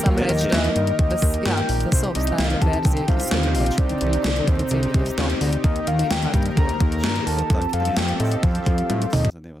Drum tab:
HH |xxxxxxxxxxxxxxox|xxxxxxxxxxxxxxox|xxxxxxxxxxxxxxox|xxxxxxxxxxxxxxox|
SD |----o-------o---|----o-------o---|----o-------o---|----o-------o---|
T1 |----------------|----------------|----------------|----------------|
T2 |----------------|----------------|----------------|----------------|
FT |----------------|----------------|----------------|----------------|
BD |o-------o-o-----|o-----o-o-o-----|o-----o---o-----|o-----o-o-o-----|

HH |xxxxxxxxxxxxxxox|
SD |----o-----------|
T1 |------------o---|
T2 |--------------o-|
FT |---------------o|
BD |o-------o-o-----|